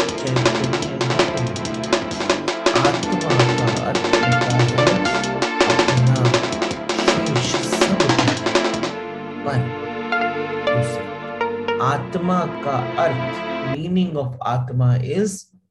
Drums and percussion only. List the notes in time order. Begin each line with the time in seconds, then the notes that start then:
0.08 kick, closed hi-hat
0.18 closed hi-hat
0.27 closed hi-hat
0.36 snare
0.45 snare, closed hi-hat
0.55 snare
0.64 kick, closed hi-hat
0.73 snare
0.82 kick, closed hi-hat
1.01 snare, closed hi-hat
1.10 snare
1.19 snare, closed hi-hat
1.28 kick
1.37 kick, closed hi-hat
1.47 closed hi-hat
1.56 closed hi-hat
1.65 kick, closed hi-hat
1.74 closed hi-hat
1.84 closed hi-hat
1.93 snare, closed hi-hat
2.02 kick
2.11 kick, open hi-hat
2.20 snare
2.30 snare, closed hi-hat
2.48 snare, closed hi-hat
2.66 snare, closed hi-hat
2.75 snare, closed hi-hat
2.85 snare, closed hi-hat
2.94 snare
3.03 kick, closed hi-hat
3.12 closed hi-hat
3.21 closed hi-hat
3.30 snare
3.40 snare, closed hi-hat
3.49 snare
3.58 kick, closed hi-hat
3.67 snare
3.77 kick, closed hi-hat
3.95 snare, closed hi-hat
4.04 snare
4.13 snare, closed hi-hat
4.23 kick
4.32 closed hi-hat
4.41 snare
4.50 kick, closed hi-hat
4.59 snare
4.68 closed hi-hat
4.78 snare
4.87 snare, closed hi-hat
4.96 kick
5.05 kick, open hi-hat
5.15 snare
5.24 closed hi-hat
5.42 snare, closed hi-hat
5.61 snare, closed hi-hat
5.70 snare, closed hi-hat
5.79 snare, closed hi-hat
5.88 snare, closed hi-hat
5.97 kick, closed hi-hat
6.07 closed hi-hat
6.16 closed hi-hat
6.25 snare
6.34 snare, closed hi-hat
6.43 snare
6.52 kick, closed hi-hat
6.62 snare
6.71 kick, closed hi-hat
6.89 snare, closed hi-hat
6.99 snare
7.08 snare, closed hi-hat
7.17 kick
7.26 closed hi-hat
7.36 snare
7.44 kick, closed hi-hat
7.54 snare
7.63 closed hi-hat
7.72 snare
7.81 snare, closed hi-hat
7.91 kick
8.00 snare, closed hi-hat
8.09 snare, closed hi-hat
8.18 snare, closed hi-hat
8.28 snare, closed hi-hat
8.37 closed hi-hat
8.46 snare
8.55 snare, closed hi-hat
8.65 snare
8.74 kick, closed hi-hat
8.83 snare